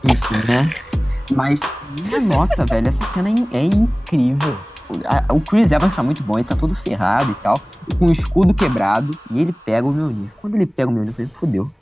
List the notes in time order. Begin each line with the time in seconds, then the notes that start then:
0.06 kick
0.23 clap, closed hi-hat
0.34 clap
0.58 closed hi-hat
0.76 closed hi-hat
0.93 kick, closed hi-hat
1.28 closed hi-hat
1.63 clap, closed hi-hat
1.98 closed hi-hat
2.15 closed hi-hat
2.32 kick, closed hi-hat
2.61 kick
2.67 closed hi-hat
2.85 kick
3.02 clap, closed hi-hat
3.12 clap
3.37 closed hi-hat
3.54 closed hi-hat
3.72 kick, closed hi-hat
4.07 closed hi-hat
4.42 clap, closed hi-hat
4.77 closed hi-hat
4.94 closed hi-hat
5.11 kick, closed hi-hat
5.46 closed hi-hat
5.64 kick
5.81 clap, closed hi-hat
5.92 clap
6.16 closed hi-hat
6.34 closed hi-hat
6.51 kick, closed hi-hat
6.86 closed hi-hat
7.21 clap, closed hi-hat
7.56 closed hi-hat
7.73 closed hi-hat
7.90 kick, closed hi-hat
8.08 closed hi-hat
8.19 kick
8.25 closed hi-hat
8.43 kick
8.60 clap, closed hi-hat
8.71 clap
8.78 closed hi-hat
8.95 closed hi-hat
9.13 closed hi-hat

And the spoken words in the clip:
Enfim, né? Mas, nossa, velho, essa cena é é incrível. O- O Chris Evans tá muito bom, ele tá todo ferrado e tal, com o escudo quebrado, e ele pega o Mjolnir. Quando ele pega o Mjolnir, eu falei, fudeu.